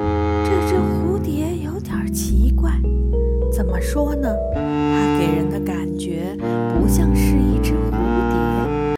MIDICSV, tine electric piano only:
0, 0, Header, 1, 2, 480
1, 0, Start_track
1, 0, Tempo, 1119403
1, 17, Time_signature, 4, 2, 24, 8
1, 3841, End_track
2, 0, Start_track
2, 0, Title_t, "Tine electric piano"
2, 0, Program_c, 0, 4
2, 0, Control_c, 0, 64, 127
2, 23, Control_c, 0, 64, 0
2, 99, Control_c, 0, 64, 127
2, 326, Note_on_c, 0, 50, 38
2, 331, Note_on_c, 0, 56, 38
2, 335, Note_on_c, 0, 59, 34
2, 340, Note_on_c, 0, 49, 36
2, 346, Note_on_c, 0, 66, 39
2, 811, Note_off_c, 0, 56, 0
2, 816, Note_on_c, 0, 56, 32
2, 820, Note_on_c, 0, 54, 31
2, 827, Note_on_c, 0, 64, 37
2, 1219, Note_on_c, 0, 68, 38
2, 1343, Note_on_c, 0, 70, 37
2, 1370, Note_off_c, 0, 68, 0
2, 1466, Note_on_c, 0, 71, 39
2, 1509, Note_off_c, 0, 70, 0
2, 1582, Note_on_c, 0, 73, 39
2, 1683, Note_off_c, 0, 71, 0
2, 1705, Note_on_c, 0, 74, 39
2, 1784, Note_off_c, 0, 73, 0
2, 1823, Note_on_c, 0, 76, 44
2, 1852, Note_off_c, 0, 74, 0
2, 1935, Note_off_c, 0, 50, 0
2, 1937, Note_off_c, 0, 56, 0
2, 1939, Note_off_c, 0, 54, 0
2, 1940, Note_off_c, 0, 59, 0
2, 1942, Note_off_c, 0, 49, 0
2, 1943, Note_off_c, 0, 64, 0
2, 1945, Note_off_c, 0, 66, 0
2, 1945, Control_c, 0, 64, 0
2, 1989, Note_off_c, 0, 76, 0
2, 2023, Control_c, 0, 64, 127
2, 2236, Note_on_c, 0, 50, 40
2, 2247, Note_on_c, 0, 55, 38
2, 2258, Note_on_c, 0, 70, 35
2, 2273, Note_on_c, 0, 62, 37
2, 2281, Note_on_c, 0, 65, 43
2, 2893, Note_off_c, 0, 55, 0
2, 2898, Note_on_c, 0, 55, 34
2, 2902, Note_on_c, 0, 60, 33
2, 2904, Note_off_c, 0, 62, 0
2, 2909, Note_on_c, 0, 62, 37
2, 3841, Note_off_c, 0, 50, 0
2, 3841, Note_off_c, 0, 55, 0
2, 3841, Note_off_c, 0, 60, 0
2, 3841, Note_off_c, 0, 62, 0
2, 3841, Note_off_c, 0, 65, 0
2, 3841, Note_off_c, 0, 70, 0
2, 3841, End_track
0, 0, End_of_file